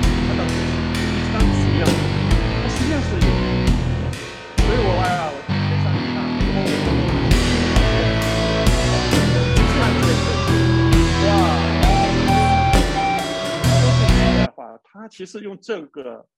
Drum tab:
CC |----------------|----------------|x-x-x-x-x-x-x-x-|x-x-x-x-x-x-x-x-|
RD |x-x-x-x-x-x-x-x-|x-x-x-x---------|----------------|----------------|
SD |--------o-------|-------------o--|--------o--o----|--------o--o----|
T2 |----------------|--------------o-|----------------|----------------|
FT |----------------|---------------o|----------------|----------------|
BD |o-----o---o---o-|o---o-------o---|o-o---o---o-----|o---o---o-----o-|